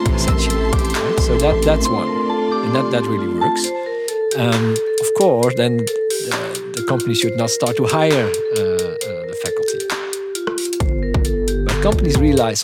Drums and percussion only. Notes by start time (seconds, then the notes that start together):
0.06 kick, closed hi-hat
0.28 kick, closed hi-hat
0.50 closed hi-hat
0.73 kick, closed hi-hat
0.79 closed hi-hat
0.85 closed hi-hat
0.90 closed hi-hat
0.95 clap, closed hi-hat
1.18 kick, closed hi-hat
1.40 closed hi-hat
1.62 closed hi-hat
3.64 closed hi-hat
4.08 closed hi-hat
4.31 closed hi-hat
4.53 clap, closed hi-hat
4.76 closed hi-hat
4.98 closed hi-hat
5.21 closed hi-hat
5.43 closed hi-hat
5.87 closed hi-hat
6.10 open hi-hat
6.32 clap, closed hi-hat
6.55 closed hi-hat
6.77 closed hi-hat
6.89 cross-stick
7.00 closed hi-hat
7.22 closed hi-hat
7.66 closed hi-hat
7.90 closed hi-hat
8.11 clap, closed hi-hat
8.34 closed hi-hat
8.56 closed hi-hat
8.79 closed hi-hat
9.01 closed hi-hat
9.46 closed hi-hat
9.68 closed hi-hat
9.80 closed hi-hat
9.90 clap, closed hi-hat
10.13 closed hi-hat
10.35 closed hi-hat
10.47 cross-stick
10.58 closed hi-hat, open hi-hat
10.65 closed hi-hat
10.73 closed hi-hat
10.80 kick, closed hi-hat
11.14 kick
11.25 closed hi-hat
11.48 closed hi-hat
11.70 clap, closed hi-hat
11.92 kick, closed hi-hat
12.14 kick, closed hi-hat
12.37 closed hi-hat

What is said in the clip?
essentially. Right. So that that's one, and that that really works. Um, of course, then the, the company should not start to hire uh, uh, the faculty. But companies realize